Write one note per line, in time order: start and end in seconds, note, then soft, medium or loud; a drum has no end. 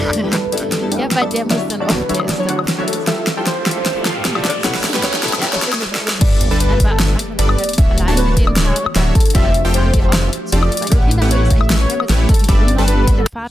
0.00 0.22 G1 medium
0.00 1.49 E3 medium
0.00 0.12 G3 medium
0.00 1.49 A3 medium
0.00 1.49 B3 medium
0.00 0.12 D4 medium
0.00 1.49 G4 medium
0.00 0.12 A4 medium
0.00 0.12 B4 medium
0.00 0.21 D5 loud
0.00 0.12 E5 medium
0.00 riser medium
0.13 closed hi-hat medium
0.23 0.51 G1 loud
0.23 0.28 G3 medium
0.23 0.50 G3 medium
0.23 0.29 B3 medium
0.23 0.50 D4 medium
0.23 0.29 E4 medium
0.23 0.50 A4 medium
0.23 0.50 B4 medium
0.23 0.29 B4 medium
0.23 0.50 A5 loud
0.33 0.53 B4 medium
0.33 snare soft
0.33 closed hi-hat medium
0.51 0.90 G1 medium
0.51 0.61 G3 medium
0.51 0.89 G3 medium
0.51 0.62 B3 medium
0.51 0.89 D4 medium
0.51 0.62 E4 medium
0.51 0.89 A4 medium
0.51 0.62 A4 loud
0.51 0.89 B4 medium
0.51 0.89 E5 medium
0.51 closed hi-hat soft
0.57 closed hi-hat medium
0.63 0.83 A4 loud
0.72 snare medium
0.72 closed hi-hat medium
0.81 0.87 G3 medium
0.81 0.88 B3 medium
0.81 0.88 E4 medium
0.81 0.88 A4 loud
0.92 1.23 G1 medium
0.92 1.19 G3 medium
0.92 1.19 D4 medium
0.92 1.19 A4 medium
0.92 1.19 B4 medium
0.92 1.19 G5 medium
0.92 closed hi-hat medium
1.11 snare medium
1.11 closed hi-hat medium
1.21 1.49 G2 medium
1.21 1.30 G3 medium
1.21 1.33 G3 medium
1.21 1.30 B3 medium
1.21 1.33 D4 medium
1.21 1.30 E4 medium
1.21 1.33 A4 medium
1.21 1.31 A4 loud
1.21 1.33 B4 medium
1.21 1.41 D5 loud
1.21 1.33 E5 loud
1.21 high woodblock medium
1.31 closed hi-hat medium
1.36 closed hi-hat medium
1.49 1.78 D1 medium
1.49 1.69 D3 medium
1.49 3.06 E3 medium
1.49 1.56 F#3 loud
1.49 1.56 D4 medium
1.49 3.06 D4 medium
1.49 1.69 D4 medium
1.49 1.57 E4 medium
1.49 3.06 F#4 loud
1.49 1.69 F#4 medium
1.49 1.69 C#5 medium
1.49 3.06 C#5 medium
1.49 1.57 C#5 loud
1.49 1.64 E5 medium
1.49 1.69 E5 medium
1.49 snare medium
1.49 closed hi-hat medium
1.70 closed hi-hat medium
1.79 2.07 D1 loud
1.79 2.07 D3 medium
1.79 1.85 F#3 medium
1.79 1.86 D4 medium
1.79 2.07 D4 medium
1.79 1.86 E4 medium
1.79 2.07 F#4 medium
1.79 2.07 C#5 medium
1.79 1.86 D5 loud
1.79 2.07 A5 loud
1.90 2.21 B4 medium
1.90 snare medium
1.90 closed hi-hat medium
2.08 2.47 D1 medium
2.08 2.46 D3 medium
2.08 2.18 F#3 medium
2.08 2.19 D4 medium
2.08 2.46 D4 medium
2.08 2.19 E4 medium
2.08 2.46 F#4 medium
2.08 2.46 C#5 medium
2.08 2.19 C#5 loud
2.08 2.46 E5 medium
2.08 closed hi-hat soft
2.15 closed hi-hat medium
2.19 2.33 D5 loud
2.19 high woodblock medium
2.29 snare medium
2.29 closed hi-hat medium
2.38 2.44 F#3 medium
2.38 2.44 D4 medium
2.38 2.45 E4 medium
2.38 2.59 C#5 medium
2.38 2.45 C#5 loud
2.48 2.80 D1 medium
2.48 2.76 D3 medium
2.48 2.76 D4 medium
2.48 2.76 F#4 medium
2.48 2.76 C#5 medium
2.48 2.76 F#5 loud
2.48 closed hi-hat medium
2.59 high woodblock medium
2.68 snare medium
2.68 closed hi-hat medium
2.77 3.09 D2 loud
2.77 2.90 D3 loud
2.77 2.87 F#3 medium
2.77 2.87 D4 medium
2.77 2.90 D4 medium
2.77 2.87 E4 medium
2.77 2.90 F#4 medium
2.77 2.90 C#5 medium
2.77 2.88 C#5 loud
2.77 2.90 E5 loud
2.88 3.01 A4 medium
2.88 closed hi-hat medium
2.93 closed hi-hat medium
3.06 3.35 F1 loud
3.06 3.26 F3 medium
3.06 4.63 F3 medium
3.06 3.13 G3 loud
3.06 5.79 A3 medium
3.06 3.13 E4 medium
3.06 3.26 F4 medium
3.06 3.13 F4 medium
3.06 3.26 G4 medium
3.06 5.79 G4 medium
3.06 3.26 A4 medium
3.06 3.14 A4 loud
3.06 3.34 E5 loud
3.06 3.26 E5 medium
3.06 4.63 E5 medium
3.06 snare medium
3.06 closed hi-hat medium
3.27 snare medium
3.27 closed hi-hat medium
3.36 3.64 F1 loud
3.36 3.64 F3 medium
3.36 3.42 G3 medium
3.36 3.43 E4 medium
3.36 3.64 F4 medium
3.36 3.43 F4 medium
3.36 3.64 G4 medium
3.36 3.64 A4 medium
3.36 3.43 C5 loud
3.36 3.64 G5 loud
3.46 3.67 C5 loud
3.46 snare medium
3.46 closed hi-hat medium
3.65 4.04 F1 loud
3.65 4.03 F3 medium
3.65 3.75 G3 medium
3.65 3.76 E4 medium
3.65 4.03 F4 medium
3.65 3.76 F4 medium
3.65 4.03 G4 medium
3.65 4.03 A4 medium
3.65 3.76 A4 loud
3.65 4.03 E5 medium
3.65 snare medium
3.65 closed hi-hat soft
3.71 closed hi-hat medium
3.76 3.96 C5 loud
3.86 snare medium
3.86 closed hi-hat medium
3.95 4.01 G3 medium
3.95 4.01 E4 medium
3.95 4.02 F4 medium
3.95 4.02 A4 loud
4.05 4.33 F1 medium
4.05 4.33 F3 medium
4.05 4.33 F4 medium
4.05 4.33 G4 medium
4.05 4.33 A4 medium
4.05 4.33 F5 medium
4.05 snare medium
4.05 closed hi-hat medium
4.25 snare medium
4.25 closed hi-hat medium
4.34 4.62 F1 medium
4.34 4.46 F3 medium
4.34 4.43 G3 medium
4.34 4.44 E4 medium
4.34 4.46 F4 medium
4.34 4.44 F4 medium
4.34 4.46 G4 medium
4.34 4.46 A4 medium
4.34 4.44 A4 loud
4.34 4.55 D5 loud
4.34 4.46 E5 loud
4.34 high woodblock medium
4.45 snare loud
4.45 closed hi-hat soft
4.50 closed hi-hat medium
4.63 4.92 A1 medium
4.63 4.70 G3 loud
4.63 4.83 A3 medium
4.63 4.70 C#4 medium
4.63 4.83 E4 medium
4.63 4.70 E4 medium
4.63 4.83 G4 medium
4.63 4.71 A4 loud
4.63 4.83 B4 medium
4.63 4.83 C#5 medium
4.63 4.78 F#5 loud
4.63 snare medium
4.63 closed hi-hat medium
4.75 snare medium
4.84 snare medium
4.84 closed hi-hat medium
4.93 5.21 A1 loud
4.93 4.99 G3 medium
4.93 5.21 A3 medium
4.93 4.99 C#4 medium
4.93 5.21 E4 medium
4.93 5.00 E4 medium
4.93 5.21 G4 medium
4.93 5.21 B4 medium
4.93 5.00 B4 loud
4.93 5.21 F#5 loud
4.93 snare medium
5.03 5.23 C#5 loud
5.03 snare loud
5.03 closed hi-hat medium
5.14 snare medium
5.22 5.58 A1 medium
5.22 5.32 G3 medium
5.22 5.60 A3 medium
5.22 5.32 C#4 medium
5.22 5.60 E4 medium
5.22 5.33 E4 medium
5.22 5.60 G4 medium
5.22 5.33 A4 loud
5.22 5.60 B4 medium
5.22 5.60 C#5 medium
5.22 snare loud
5.22 closed hi-hat soft
5.28 closed hi-hat medium
5.33 5.46 E5 loud
5.33 snare medium
5.33 high woodblock medium
5.43 snare loud
5.43 closed hi-hat medium
5.52 5.58 G3 medium
5.52 5.58 C#4 medium
5.52 5.59 E4 medium
5.52 5.59 A4 loud
5.52 5.73 C#5 medium
5.52 snare medium
5.62 snare loud
5.62 closed hi-hat medium
5.73 snare medium
5.73 high woodblock medium
5.82 snare medium
5.91 6.00 G3 loud
5.91 6.01 C#4 loud
5.91 6.01 E4 medium
5.91 6.01 A4 loud
5.91 snare medium
6.08 snare loud
6.21 6.49 G1 medium
6.21 9.32 E3 medium
6.21 6.40 G3 medium
6.21 7.76 A3 medium
6.21 7.76 B3 medium
6.21 6.40 D4 medium
6.21 7.76 G4 medium
6.21 6.40 A4 medium
6.21 6.40 B4 medium
6.21 6.48 D5 loud
6.21 6.40 E5 medium
6.21 kick loud
6.21 closed hi-hat medium
6.21 crash loud
6.21 sub drop medium
6.41 closed hi-hat medium
6.51 6.78 G1 loud
6.51 6.78 G3 medium
6.51 6.78 D4 medium
6.51 6.78 A4 medium
6.51 6.78 B4 medium
6.51 6.78 A5 loud
6.60 6.80 B4 medium
6.60 closed hi-hat medium
6.80 7.15 G1 loud
6.80 7.17 G3 medium
6.80 7.17 D4 medium
6.80 7.17 B4 medium
6.80 7.17 E5 medium
6.80 kick medium
6.80 closed hi-hat medium
6.90 7.10 A4 loud
7.00 snare loud
7.00 closed hi-hat medium
7.19 closed hi-hat medium
7.39 7.55 G1 medium
7.39 7.57 G3 medium
7.39 7.57 D4 medium
7.39 7.57 A4 medium
7.39 7.57 B4 medium
7.39 7.57 D5 loud
7.39 closed hi-hat medium
7.49 7.69 D5 loud
7.49 high woodblock medium
7.58 closed hi-hat medium
7.64 closed hi-hat medium
7.69 closed hi-hat medium
7.73 closed hi-hat medium
7.78 8.06 D1 medium
7.78 7.96 D3 medium
7.78 9.33 D4 medium
7.78 7.96 D4 medium
7.78 9.33 F#4 medium
7.78 7.96 F#4 medium
7.78 9.33 C#5 medium
7.78 7.96 C#5 medium
7.78 7.92 E5 medium
7.78 7.96 E5 medium
7.78 kick loud
7.78 closed hi-hat medium
7.98 closed hi-hat medium
8.08 8.35 D1 loud
8.08 8.35 D3 medium
8.08 8.35 D4 medium
8.08 8.35 F#4 medium
8.08 8.35 C#5 medium
8.08 8.35 A5 loud
8.17 8.37 B4 medium
8.17 closed hi-hat medium
8.37 8.72 D1 loud
8.37 8.74 D3 medium
8.37 8.74 D4 medium
8.37 8.74 F#4 medium
8.37 8.74 C#5 medium
8.37 8.74 E5 medium
8.37 kick medium
8.37 closed hi-hat medium
8.47 8.60 D5 medium
8.47 high woodblock medium
8.56 snare loud
8.56 closed hi-hat medium
8.67 8.87 C#5 medium
8.76 closed hi-hat medium
8.86 high woodblock medium
8.96 9.12 D1 loud
8.96 9.14 D3 medium
8.96 9.14 D4 medium
8.96 9.14 F#4 medium
8.96 9.14 C#5 medium
8.96 9.14 E5 loud
8.96 snare medium
8.96 closed hi-hat medium
9.15 9.29 A4 medium
9.15 kick loud
9.15 closed hi-hat medium
9.20 closed hi-hat medium
9.25 closed hi-hat medium
9.30 closed hi-hat medium
9.35 9.63 F1 loud
9.35 10.90 F3 medium
9.35 9.53 F3 medium
9.35 10.90 A3 medium
9.35 9.53 F4 medium
9.35 13.27 G4 medium
9.35 9.53 G4 medium
9.35 9.53 A4 medium
9.35 10.90 E5 medium
9.35 9.53 E5 medium
9.35 9.62 E5 loud
9.35 kick loud
9.35 closed hi-hat medium
9.54 closed hi-hat medium
9.65 9.92 F1 loud
9.65 9.91 F3 medium
9.65 9.91 F4 medium
9.65 9.91 G4 medium
9.65 9.91 A4 medium
9.65 9.91 G5 loud
9.74 9.94 C5 loud
9.74 closed hi-hat medium
9.94 10.29 F1 medium
9.94 10.31 F3 medium
9.94 10.31 F4 medium
9.94 10.31 G4 medium
9.94 10.31 A4 medium
9.94 kick medium
9.94 closed hi-hat medium
10.04 10.24 C5 loud
10.13 snare loud
10.13 closed hi-hat medium
10.33 closed hi-hat medium
10.52 10.69 F1 medium
10.52 10.71 F3 medium
10.52 10.71 F4 medium
10.52 10.71 G4 medium
10.52 10.71 A4 medium
10.52 10.71 D5 loud
10.52 closed hi-hat medium
10.63 10.93 D5 medium
10.63 high woodblock medium
10.72 closed hi-hat soft
10.77 closed hi-hat medium
10.82 closed hi-hat soft
10.87 closed hi-hat medium
10.92 11.20 A1 medium
10.92 12.47 E3 medium
10.92 11.10 A3 medium
10.92 12.47 A3 medium
10.92 12.47 C#4 medium
10.92 11.10 E4 medium
10.92 11.10 G4 medium
10.92 11.10 B4 medium
10.92 11.10 C#5 medium
10.92 11.05 F#5 medium
10.92 kick loud
10.92 closed hi-hat medium
11.11 closed hi-hat medium
11.22 11.49 A1 loud
11.22 11.48 A3 medium
11.22 11.48 E4 medium
11.22 11.48 G4 medium
11.22 11.48 B4 medium
11.22 11.48 F#5 loud
11.31 11.51 C#5 medium
11.31 closed hi-hat medium
11.50 11.86 A1 medium
11.50 11.88 A3 medium
11.50 11.87 E4 medium
11.50 11.88 G4 medium
11.50 11.88 B4 medium
11.50 11.88 C#5 medium
11.50 kick medium
11.50 closed hi-hat medium
11.61 11.74 E5 medium
11.61 high woodblock medium
11.70 snare loud
11.70 closed hi-hat medium
11.80 12.00 C#5 loud
11.90 closed hi-hat medium
12.00 high woodblock medium
12.09 12.26 A1 loud
12.09 12.28 A3 medium
12.09 12.28 E4 medium
12.09 12.28 G4 medium
12.09 12.28 B4 medium
12.09 12.28 C#5 loud
12.09 snare medium
12.09 closed hi-hat medium
12.29 12.43 A4 medium
12.29 kick loud
12.29 closed hi-hat soft
12.34 closed hi-hat medium
12.39 closed hi-hat soft
12.44 closed hi-hat medium
12.49 12.76 G1 medium
12.49 13.27 E3 medium
12.49 12.67 G3 medium
12.49 13.27 A3 medium
12.49 13.27 B3 medium
12.49 12.67 D4 medium
12.49 12.67 A4 medium
12.49 12.67 B4 medium
12.49 12.76 D5 loud
12.49 12.67 E5 medium
12.49 kick loud
12.49 closed hi-hat medium
12.68 closed hi-hat medium
12.78 13.06 G1 loud
12.78 13.05 G3 loud
12.78 13.05 D4 medium
12.78 13.05 A4 medium
12.78 13.05 B4 medium
12.78 13.05 A5 loud
12.88 13.08 B4 loud
12.88 closed hi-hat medium
13.07 13.27 G1 medium
13.07 13.27 G3 medium
13.07 13.27 D4 medium
13.07 13.27 B4 medium
13.07 13.27 E5 medium
13.07 kick medium
13.07 closed hi-hat medium
13.18 13.27 A4 loud